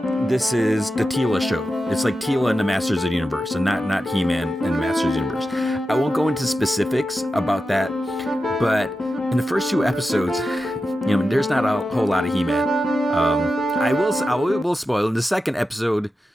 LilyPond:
<<
  \new Staff \with { instrumentName = "Accordion" } { \time 5/4 \key c \major \tempo 4 = 164 g4 a4 a8 b8 c'8. a8. a8~ | a4 b8 a4 r2 r8 | b4 c'4 c'8 d'32 e'32 d'16 e'8. c'8. c'8~ | c'4 d'8 c'4 r2 r8 |
b4 c'4 c'8 d'8 e'8. r4 r32 d'32 | c'8 c'8 d'4 d'8 e'8 f'8. r4 r16 | g4 a4 a8 b8 c'4 d'8 d'8 | d'1 r4 | }
  \new Staff \with { instrumentName = "Grand piano" } { \time 5/4 \key c \major c'4 a'8 c'8 a'8 c'8 a'8 c'8 a'8 c'8 | c'4 a'8 c'8 a'8 c'8 a'8 c'8 a'8 c'8 | d'4 a'8 c'8 a'8 c'8 a'8 c'8 a'8 c'8 | c'4 a'8 c'8 a'8 c'8 a'8 c'8 a'8 c'8 |
d'4 a'8 c'8 a'8 c'8 a'8 c'8 a'8 c'8 | c'4 a'8 c'8 a'8 c'8 a'8 c'8 a'8 c'8 | c'4 a'8 c'8 a'8 c'8 a'8 c'8 a'8 c'8 | c'4 a'8 c'8 a'8 c'8 a'8 c'8 a'8 c'8 | }
>>